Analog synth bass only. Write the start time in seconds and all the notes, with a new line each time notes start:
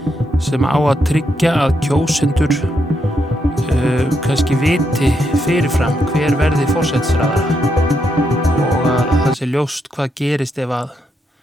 0.06 E3
0.20 B2
0.33 E2
0.47 D3
0.60 G2
0.74 E3
0.88 B2
1.01 E2
1.15 D3
1.28 G2
1.42 E3
1.55 B2
1.68 E2
1.82 D3
1.95 G2
2.09 E3
2.23 B2
2.36 E2
2.49 D3
2.63 G2
2.77 E2
2.90 E3
3.04 A2
3.17 E2
3.31 B2
3.44 E2
3.58 B2
3.71 E2
3.85 D3
3.98 G2
4.11 E3
4.25 B2
4.38 E2
4.52 D3
4.65 G2
4.79 E3
4.92 B2
5.06 E2
5.20 D3
5.33 G2
5.47 E3
5.60 B2
5.74 E2
5.87 D3
6.01 G2
6.14 E3
6.28 B2
6.41 E2
6.55 D3
6.68 G2
6.82 E3
6.95 B2
7.09 E2
7.23 D3
7.36 G2
7.49 E3
7.63 B2
7.77 E2
7.90 D3
8.04 G2
8.17 E3
8.31 B2
8.44 E2
8.58 D3
8.71 G2
8.85 E3
8.98 B2
9.12 E2
9.25 D3